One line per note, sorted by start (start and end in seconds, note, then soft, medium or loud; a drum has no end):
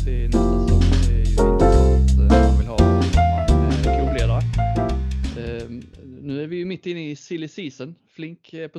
0.00 0.64 F1 medium
0.32 0.86 F3 soft
0.32 0.86 A#3 soft
0.32 0.86 E4 soft
0.32 0.87 G4 medium
0.32 open hi-hat soft
0.68 1.56 F1 medium
0.68 open hi-hat soft
0.80 snare soft
0.92 snare soft
1.03 closed hi-hat soft
1.25 open hi-hat soft
1.37 1.58 G#3 medium
1.37 1.58 C#4 medium
1.37 1.58 F#4 medium
1.37 1.59 A#4 medium
1.37 closed hi-hat soft
1.60 1.73 F#1 medium
1.60 1.91 G3 medium
1.60 1.91 C4 medium
1.60 1.91 F4 medium
1.60 1.92 A4 medium
1.60 open hi-hat soft
1.72 2.62 C2 medium
1.72 open hi-hat soft
2.08 closed hi-hat soft
2.30 2.42 A#3 medium
2.30 2.42 E4 medium
2.30 2.42 A4 medium
2.30 2.43 C5 medium
2.30 snare soft
2.30 open hi-hat soft
2.43 open hi-hat soft
2.65 muted upright bass stroke soft
2.78 3.13 F2 medium
2.78 2.98 F3 medium
2.78 2.98 A#3 soft
2.78 2.99 E4 soft
2.78 2.99 G4 medium
2.78 ride medium
3.01 snare soft
3.13 3.48 E2 medium
3.13 hi-hat pedal soft
3.13 ride medium
3.17 3.37 F5 medium
3.38 3.49 E5 medium
3.48 3.82 D2 medium
3.48 3.68 F3 soft
3.48 3.68 A#3 soft
3.48 3.69 E4 soft
3.48 3.69 G4 medium
3.48 hi-hat pedal medium
3.48 ride medium
3.70 snare medium
3.83 4.17 C2 medium
3.83 4.03 G3 soft
3.83 4.04 C4 soft
3.83 4.04 F4 soft
3.83 4.04 A4 soft
3.83 ride medium
3.87 4.07 F5 medium
4.07 4.19 E5 medium
4.18 4.53 A#1 medium
4.18 hi-hat pedal medium
4.18 ride medium
4.41 ride soft
4.53 4.88 A1 medium
4.53 ride medium
4.58 4.78 F5 medium
4.75 4.87 F3 medium
4.75 4.88 A#3 medium
4.75 4.88 E4 medium
4.75 4.88 G4 medium
4.75 4.86 E5 medium
4.75 ride soft
4.89 5.22 C2 medium
4.89 ride medium
5.11 ride soft
5.23 5.58 D2 medium
5.23 snare soft
5.23 hi-hat pedal soft
5.23 ride medium
5.47 kick soft
5.47 ride soft
5.58 5.93 E2 medium
5.58 hi-hat pedal soft
5.58 ride medium
5.81 ride soft
5.93 6.28 F2 medium
5.93 ride soft
6.28 6.63 A2 medium
6.28 hi-hat pedal soft
6.28 ride medium
6.52 kick soft
6.52 ride soft
6.64 6.98 G2 medium
6.64 7.00 F3 soft
6.64 7.00 A#3 soft
6.64 7.01 E4 soft
6.64 7.01 G4 medium
6.64 ride soft